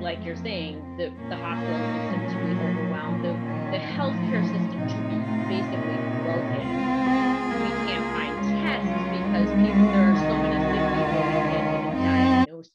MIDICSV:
0, 0, Header, 1, 5, 480
1, 0, Start_track
1, 0, Key_signature, -5, "minor"
1, 0, Tempo, 937500
1, 613, Time_signature, 3, 2, 24, 8
1, 1081, Tempo, 894188
1, 3001, Tempo, 928793
1, 3481, Tempo, 878477
1, 5401, Tempo, 906344
1, 6634, End_track
2, 0, Start_track
2, 0, Title_t, "Cello"
2, 0, Program_c, 0, 42
2, 0, Note_on_c, 0, 60, 42
2, 371, Note_off_c, 0, 60, 0
2, 606, Note_on_c, 0, 61, 59
2, 844, Note_on_c, 0, 63, 56
2, 852, Note_off_c, 0, 61, 0
2, 1076, Note_on_c, 0, 61, 62
2, 1084, Note_off_c, 0, 63, 0
2, 1318, Note_off_c, 0, 61, 0
2, 1321, Note_on_c, 0, 58, 59
2, 2025, Note_off_c, 0, 58, 0
2, 2039, Note_on_c, 0, 60, 58
2, 2277, Note_on_c, 0, 61, 62
2, 2285, Note_off_c, 0, 60, 0
2, 2516, Note_on_c, 0, 63, 64
2, 2524, Note_off_c, 0, 61, 0
2, 2753, Note_off_c, 0, 63, 0
2, 2756, Note_on_c, 0, 65, 66
2, 2996, Note_on_c, 0, 63, 70
2, 3004, Note_off_c, 0, 65, 0
2, 3473, Note_off_c, 0, 63, 0
2, 3476, Note_on_c, 0, 65, 68
2, 3726, Note_on_c, 0, 68, 75
2, 3734, Note_off_c, 0, 65, 0
2, 4450, Note_on_c, 0, 61, 72
2, 4458, Note_off_c, 0, 68, 0
2, 4919, Note_on_c, 0, 63, 74
2, 4927, Note_off_c, 0, 61, 0
2, 5160, Note_on_c, 0, 65, 74
2, 5168, Note_off_c, 0, 63, 0
2, 5398, Note_off_c, 0, 65, 0
2, 5401, Note_on_c, 0, 63, 68
2, 5633, Note_on_c, 0, 66, 75
2, 5641, Note_off_c, 0, 63, 0
2, 5869, Note_on_c, 0, 65, 84
2, 5877, Note_off_c, 0, 66, 0
2, 6110, Note_on_c, 0, 61, 81
2, 6118, Note_off_c, 0, 65, 0
2, 6350, Note_off_c, 0, 61, 0
2, 6353, Note_on_c, 0, 63, 78
2, 6599, Note_on_c, 0, 58, 73
2, 6607, Note_off_c, 0, 63, 0
2, 6634, Note_off_c, 0, 58, 0
2, 6634, End_track
3, 0, Start_track
3, 0, Title_t, "Cello"
3, 0, Program_c, 1, 42
3, 0, Note_on_c, 1, 53, 47
3, 348, Note_off_c, 1, 53, 0
3, 845, Note_on_c, 1, 61, 53
3, 1309, Note_off_c, 1, 61, 0
3, 1321, Note_on_c, 1, 61, 47
3, 1791, Note_off_c, 1, 61, 0
3, 1798, Note_on_c, 1, 61, 50
3, 2032, Note_off_c, 1, 61, 0
3, 2036, Note_on_c, 1, 63, 50
3, 2272, Note_off_c, 1, 63, 0
3, 2281, Note_on_c, 1, 63, 50
3, 2752, Note_off_c, 1, 63, 0
3, 2756, Note_on_c, 1, 63, 52
3, 2994, Note_off_c, 1, 63, 0
3, 2999, Note_on_c, 1, 61, 54
3, 3234, Note_off_c, 1, 61, 0
3, 3240, Note_on_c, 1, 61, 54
3, 3477, Note_off_c, 1, 61, 0
3, 3484, Note_on_c, 1, 65, 58
3, 3723, Note_off_c, 1, 65, 0
3, 3726, Note_on_c, 1, 65, 52
3, 4201, Note_off_c, 1, 65, 0
3, 4215, Note_on_c, 1, 65, 58
3, 4680, Note_off_c, 1, 65, 0
3, 4689, Note_on_c, 1, 65, 60
3, 4920, Note_off_c, 1, 65, 0
3, 5163, Note_on_c, 1, 66, 65
3, 5628, Note_off_c, 1, 66, 0
3, 5636, Note_on_c, 1, 66, 64
3, 5869, Note_off_c, 1, 66, 0
3, 5877, Note_on_c, 1, 65, 69
3, 6114, Note_off_c, 1, 65, 0
3, 6118, Note_on_c, 1, 65, 58
3, 6360, Note_off_c, 1, 65, 0
3, 6634, End_track
4, 0, Start_track
4, 0, Title_t, "Cello"
4, 0, Program_c, 2, 42
4, 0, Note_on_c, 2, 57, 45
4, 125, Note_on_c, 2, 58, 39
4, 133, Note_off_c, 2, 57, 0
4, 371, Note_off_c, 2, 58, 0
4, 379, Note_on_c, 2, 60, 46
4, 612, Note_off_c, 2, 60, 0
4, 618, Note_on_c, 2, 58, 85
4, 1078, Note_on_c, 2, 54, 89
4, 1086, Note_off_c, 2, 58, 0
4, 1561, Note_on_c, 2, 53, 67
4, 1569, Note_off_c, 2, 54, 0
4, 1794, Note_off_c, 2, 53, 0
4, 1797, Note_on_c, 2, 51, 72
4, 2037, Note_on_c, 2, 53, 98
4, 2045, Note_off_c, 2, 51, 0
4, 2516, Note_off_c, 2, 53, 0
4, 2519, Note_on_c, 2, 48, 84
4, 3480, Note_on_c, 2, 60, 113
4, 3488, Note_off_c, 2, 48, 0
4, 3966, Note_on_c, 2, 58, 83
4, 3974, Note_off_c, 2, 60, 0
4, 4450, Note_off_c, 2, 58, 0
4, 4452, Note_on_c, 2, 56, 88
4, 4688, Note_on_c, 2, 54, 93
4, 4696, Note_off_c, 2, 56, 0
4, 4926, Note_on_c, 2, 56, 116
4, 4934, Note_off_c, 2, 54, 0
4, 5407, Note_on_c, 2, 51, 110
4, 5415, Note_off_c, 2, 56, 0
4, 6362, Note_off_c, 2, 51, 0
4, 6366, Note_on_c, 2, 60, 127
4, 6634, Note_off_c, 2, 60, 0
4, 6634, End_track
5, 0, Start_track
5, 0, Title_t, "Cello"
5, 0, Program_c, 3, 42
5, 0, Note_on_c, 3, 41, 40
5, 488, Note_off_c, 3, 41, 0
5, 612, Note_on_c, 3, 46, 60
5, 1026, Note_off_c, 3, 46, 0
5, 1081, Note_on_c, 3, 46, 58
5, 1503, Note_off_c, 3, 46, 0
5, 1558, Note_on_c, 3, 46, 61
5, 1982, Note_off_c, 3, 46, 0
5, 2041, Note_on_c, 3, 45, 60
5, 2463, Note_off_c, 3, 45, 0
5, 2520, Note_on_c, 3, 45, 63
5, 2945, Note_off_c, 3, 45, 0
5, 3006, Note_on_c, 3, 46, 71
5, 3428, Note_off_c, 3, 46, 0
5, 3486, Note_on_c, 3, 37, 61
5, 3914, Note_off_c, 3, 37, 0
5, 3975, Note_on_c, 3, 37, 69
5, 4398, Note_off_c, 3, 37, 0
5, 4455, Note_on_c, 3, 37, 75
5, 4871, Note_off_c, 3, 37, 0
5, 4926, Note_on_c, 3, 36, 74
5, 5345, Note_off_c, 3, 36, 0
5, 5405, Note_on_c, 3, 36, 79
5, 5820, Note_off_c, 3, 36, 0
5, 5878, Note_on_c, 3, 37, 86
5, 6309, Note_off_c, 3, 37, 0
5, 6369, Note_on_c, 3, 42, 78
5, 6634, Note_off_c, 3, 42, 0
5, 6634, End_track
0, 0, End_of_file